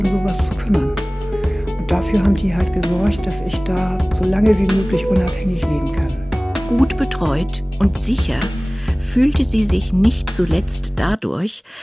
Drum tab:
HH |x---x---x---x---x---x---x---x---|x---x---x---x---x---x---x---x---|x---x---x---xxxxx---x---x---x---|x---x---x---x---x---x---x---x---|
CP |----------------x---------------|----------------x---------------|----------------x---------------|----------------x---------------|
SD |----------------o---------------|----------------o---------------|----------------o---------r-----|------------r---o---------------|
BD |------o-----o-----------o-------|o-----o-----o-------o-----------|----o-o-----o-----------o-------|o-----o-----o-------o-----------|

HH |x---x---x---o---x---x---x---x---|x---x---x---x---x---x---x---x---|
CP |----------------x---------------|----------------x---------------|
SD |------------r---o---------------|----------------o---------------|
BD |------o-----o-----------o-------|o-----o-----o-------o-----------|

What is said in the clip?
um sowas zu kümmern. Und dafür haben die halt gesorgt, dass ich da so lange wie möglich unabhängig leben kann. Gut betreut und sicher fühlte sie sich nicht zuletzt dadurch,